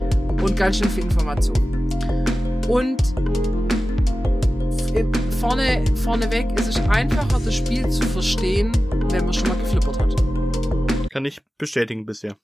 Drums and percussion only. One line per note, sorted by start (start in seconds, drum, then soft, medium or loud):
0.12 kick loud
0.12 closed hi-hat medium
0.39 cross-stick medium
0.39 snare soft
0.47 closed hi-hat medium
0.57 closed hi-hat soft
0.83 snare loud
0.83 closed hi-hat medium
1.01 closed hi-hat soft
1.11 kick loud
1.19 closed hi-hat medium
1.37 kick medium
1.55 kick loud
1.55 closed hi-hat medium
1.91 closed hi-hat medium
2.01 closed hi-hat soft
2.27 snare loud
2.27 closed hi-hat medium
2.63 cross-stick soft
2.63 closed hi-hat medium
2.99 kick loud
2.99 closed hi-hat medium
3.26 cross-stick medium
3.35 closed hi-hat medium
3.44 closed hi-hat soft
3.71 snare loud
3.71 closed hi-hat medium
3.98 kick loud
4.07 closed hi-hat medium
4.25 kick medium
4.43 kick loud
4.43 closed hi-hat medium
4.79 closed hi-hat medium
4.88 closed hi-hat soft
5.15 snare loud
5.15 closed hi-hat medium
5.50 cross-stick medium
5.50 closed hi-hat medium
5.86 kick loud
5.86 closed hi-hat medium
6.14 cross-stick medium
6.14 snare soft
6.22 closed hi-hat medium
6.32 closed hi-hat soft
6.58 snare loud
6.58 closed hi-hat medium
6.76 snare medium
6.76 closed hi-hat soft
6.85 kick loud
6.85 high tom medium
6.94 closed hi-hat medium
6.94 mid tom medium
7.03 mid tom medium
7.12 kick medium
7.12 snare loud
7.21 closed hi-hat soft
7.21 mid tom medium
7.30 kick loud
7.30 closed hi-hat medium
7.30 crash loud
7.66 closed hi-hat medium
7.76 closed hi-hat soft
8.02 snare loud
8.02 closed hi-hat medium
8.38 cross-stick medium
8.38 closed hi-hat medium
8.56 kick medium
8.74 kick loud
8.74 closed hi-hat medium
9.01 cross-stick medium
9.10 closed hi-hat medium
9.19 closed hi-hat soft
9.37 snare soft
9.46 snare loud
9.46 closed hi-hat medium
9.73 kick loud
9.82 closed hi-hat medium
10.00 kick medium
10.18 kick loud
10.18 closed hi-hat medium
10.54 closed hi-hat medium
10.63 closed hi-hat soft
10.89 snare loud
10.89 closed hi-hat medium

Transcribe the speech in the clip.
Und ganz schön viel Informationen. Und äh, vorne, vorneweg, es ist einfacher, das Spiel zu verstehen, wenn man schon mal geflippert hat. Kann ich bestätigen bisher.